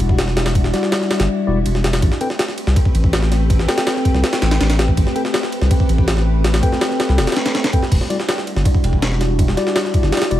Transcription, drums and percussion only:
0.00 ride
0.09 kick
0.19 snare, ride
0.28 snare
0.37 snare, ride
0.46 snare, ride
0.55 kick, ride
0.64 snare
0.74 snare, ride
0.83 snare
0.92 snare, ride
1.01 snare
1.11 snare, ride
1.20 snare, ride
1.66 ride
1.75 snare
1.84 snare, ride
1.93 snare, ride
2.02 kick, ride
2.12 snare
2.21 ride
2.30 snare
2.39 snare, ride
2.48 snare
2.58 ride
2.67 snare
2.76 kick, ride
2.85 kick
2.95 ride
3.04 kick
3.13 snare, ride
3.22 snare
3.32 snare, ride
3.50 kick, ride
3.59 snare
3.69 snare, ride
3.78 snare, ride
3.87 snare, ride
3.96 snare
4.05 kick, ride
4.14 snare
4.24 snare, ride
4.33 snare, ride
4.42 snare, ride
4.51 snare, ride
4.61 snare, ride
4.70 snare, ride
4.79 snare, ride
4.88 kick
4.97 kick, ride
5.07 snare
5.16 ride
5.25 snare
5.34 snare, ride
5.43 snare
5.52 ride
5.62 snare
5.71 kick, ride
5.80 kick
5.89 ride
5.98 kick
6.08 snare, ride
6.17 snare
6.44 snare, ride
6.54 snare, ride
6.63 kick, ride
6.72 snare
6.81 snare, ride
6.91 snare
7.00 snare, ride
7.09 snare
7.18 snare, ride
7.27 snare, ride
7.32 snare, ride
7.37 snare, ride
7.46 snare, ride
7.55 snare, ride
7.64 snare, ride
7.73 kick, ride
7.83 snare
7.92 kick, crash, ride
8.01 snare
8.10 ride
8.20 snare
8.29 snare, ride
8.38 snare
8.47 ride
8.56 snare
8.65 kick, ride
8.74 kick
8.84 ride
8.93 kick
9.02 snare, ride
9.12 snare
9.21 snare, ride
9.39 kick, ride
9.48 snare
9.57 snare, ride
9.67 snare
9.76 snare, ride
9.85 snare
9.94 kick, ride
10.03 snare
10.12 snare, ride
10.17 snare, ride
10.22 snare, ride
10.31 ride

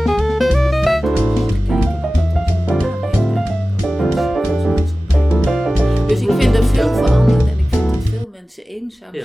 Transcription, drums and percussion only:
0.06 snare
0.18 ride
0.29 snare
0.40 snare
0.51 hi-hat pedal, ride
0.83 ride
1.16 hi-hat pedal, ride
1.36 snare, ride
1.49 ride
1.82 hi-hat pedal, ride
2.15 snare, ride
2.35 kick
2.48 hi-hat pedal, ride
2.68 ride
2.80 ride
3.14 hi-hat pedal, ride
3.46 ride
3.79 hi-hat pedal, ride
4.12 ride
4.45 hi-hat pedal, ride
4.78 ride
5.10 hi-hat pedal, ride
5.31 ride
5.44 ride
5.76 hi-hat pedal, ride
5.96 ride
6.09 ride
6.29 snare
6.42 hi-hat pedal, ride
6.62 snare, ride
6.74 ride
7.07 hi-hat pedal, ride
7.28 snare
7.40 ride
7.60 kick
7.73 snare, hi-hat pedal, ride
7.93 kick, ride
8.06 ride

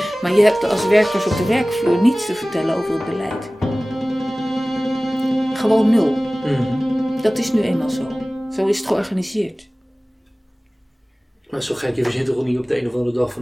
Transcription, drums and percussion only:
0.53 darbuka ka
0.65 darbuka ka
0.79 darbuka tek, frame drum
1.04 darbuka tek
1.31 darbuka dum, frame drum
1.86 darbuka tek, frame drum
2.00 darbuka ka
2.13 darbuka ka
2.28 darbuka ka
2.42 darbuka ka
2.57 darbuka ka
2.71 darbuka ka
3.00 darbuka tek, frame drum
3.15 darbuka ka
3.31 darbuka tek, frame drum
3.62 frame drum, darbuka dum

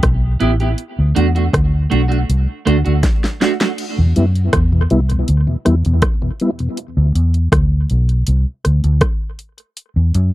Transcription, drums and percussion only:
0.03 kick, cross-stick, closed hi-hat
0.40 closed hi-hat
0.60 closed hi-hat
0.78 closed hi-hat
1.16 closed hi-hat
1.36 closed hi-hat
1.53 kick, cross-stick, closed hi-hat
1.92 closed hi-hat
2.12 closed hi-hat
2.30 closed hi-hat
2.67 cross-stick, closed hi-hat
2.86 closed hi-hat
3.03 kick, snare, closed hi-hat
3.24 snare
3.41 snare, closed hi-hat
3.60 snare, closed hi-hat
3.78 closed hi-hat, crash
4.16 closed hi-hat
4.35 closed hi-hat
4.53 kick, cross-stick, closed hi-hat
4.90 closed hi-hat
5.10 closed hi-hat
5.28 closed hi-hat
5.66 cross-stick, closed hi-hat
5.85 closed hi-hat
6.02 kick, cross-stick, closed hi-hat
6.40 closed hi-hat
6.59 closed hi-hat
6.77 closed hi-hat
7.15 closed hi-hat
7.34 closed hi-hat
7.52 kick, cross-stick, closed hi-hat
7.90 closed hi-hat
8.09 closed hi-hat
8.27 closed hi-hat
8.65 cross-stick, closed hi-hat
8.84 closed hi-hat
9.01 kick, cross-stick, closed hi-hat
9.39 closed hi-hat
9.58 closed hi-hat
9.77 closed hi-hat
10.14 closed hi-hat

